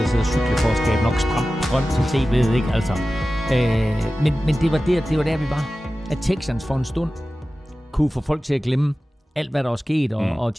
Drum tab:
SH |-x-x-x-x|-x-x-x-x|-x-x-x-x|-x-x-x-x|
CP |--x---x-|--------|--------|--------|
BD |o-o-o-o-|o-o-o-o-|o-o-o-o-|o-o-o-o-|

SH |-x-x-x-x|
CP |--------|
BD |o-o-o-o-|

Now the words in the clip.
at sidde og cykle for at skabe nok strøm, strøm til tv'et, ikke? Altså, øh, men, men det var, der, det var der, vi var. At Texans for en stund kunne få folk til at glemme alt, hvad der var sket, og, mm. og